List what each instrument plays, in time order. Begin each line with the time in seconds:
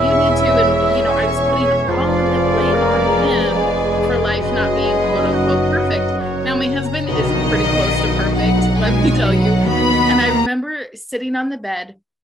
Already playing: double bass section E1, cello section E2, harp E2 E3 C#4 G#4 G#5, bassoon E4, french horn section G#4 C#5, viola section G#4, oboe E5, clarinet E5, trumpet E5, violin section E5 G#5, flute section E6
0.12 harp E4, violin section C#6
0.29 harp G#4, violin section G#5
0.50 harp C#5, violin section E5
0.69 violin section C#5, harp E5
0.89 violin section E5, harp G#5
1.08 bassoon C#4, oboe C#5, clarinet C#5, harp E5, violin section G#5, flute section C#6
1.28 harp G#4, violin section C#6
1.47 harp E4, violin section G#5
1.66 harp C#4, violin section E5
1.87 double bass section F1, harp F2, cello section F2, bassoon F3, clarinet F4, oboe F4, viola section G#4, french horn section G#4 B4, violin section B4 D5, trumpet D5, flute section F5
2.07 harp F3, violin section D5
2.29 harp B3, violin section F5
2.52 harp D4, violin section G#5
2.73 bassoon A#3, harp G#4, clarinet A#4, oboe A#4, violin section F5, flute section A#5
2.94 violin section D5
3.14 violin section B4, harp D5
3.35 violin section D5, harp G#5
3.54 bassoon G#3, oboe G#4, clarinet G#4, harp D5, violin section F5
3.59 flute section G#5
3.75 harp G#4, violin section G#5
3.97 harp D4, violin section F5
4.18 harp B3, violin section D5
4.40 double bass section F#1, harp F#2, cello section F#2, bassoon G#3, french horn section F#4, viola section F#4, clarinet G#4, oboe G#4, violin section B4 D#5, trumpet D#5, flute section G#5
4.63 harp F#3, violin section D#5
4.85 harp B3, violin section F#5
5.08 harp D#4, violin section B5
5.30 bassoon F#3, harp F#4, clarinet F#4, oboe F#4, violin section F#5
5.35 flute section F#5
5.52 harp B4, violin section D#5
5.74 violin section B4, harp D#5
5.95 violin section D#5, harp F#5
6.19 harp F#2, violin section A#4 C#5, french horn section A#4, trumpet C#5
6.42 harp C#3, violin section C#5
6.64 harp A#3, violin section F#5
6.85 harp C#4, violin section A#5
7.07 double bass section B1, harp B2, cello section D#3, viola section F#3 D#4, french horn section B3 F#4, violin section D#4 B4 D#5, tam-tam
7.29 viola section D#3 B3, harp F#3, violin section F#4 D#5
7.51 viola section F#3 D#4, harp B3, violin section D#4 B4
7.72 viola section D#3 B3, harp D#4, violin section F#4 D#5
7.94 viola section F#3 D#4, violin section D#4 B4, harp F#4
8.15 viola section D#3 B3, harp D#4, violin section F#4 D#5
8.36 viola section F#3 D#4, cello section F#3, violin section D#4 B4 F#5, harp F#4
8.57 viola section D#3 B3, harp D#4, violin section F#4 D#5
8.77 harp F#3, viola section F#3 D#4, cello section G#3, violin section D#4 B4 G#5
8.99 viola section D#3 B3, harp B3, violin section F#4 D#5
9.21 harp F#3, viola section F#3 D#4, cello section F#3, violin section D#4 B4 F#5
9.44 viola section D#3 B3, harp B3, violin section F#4 D#5
9.65 double bass section D#2, harp D#3, viola section F#3 D#4, french horn section B3 F#4, cello section B3, violin section B5
9.69 violin section D#4 B4
9.87 viola section D#3 B3, harp B3, violin section F#4 D#5
10.09 viola section F#3 D#4, harp D#4, violin section D#4 B4
10.30 viola section D#3 B3, cello section A#3, harp F#4, violin section A#5
10.35 violin section F#4 D#5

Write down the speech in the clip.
you need to. And, you know, I was putting all of the blame on him for life not being quote unquote perfect. Now, my husband is pretty close to perfect, let me tell you. And I remember sitting on the bed,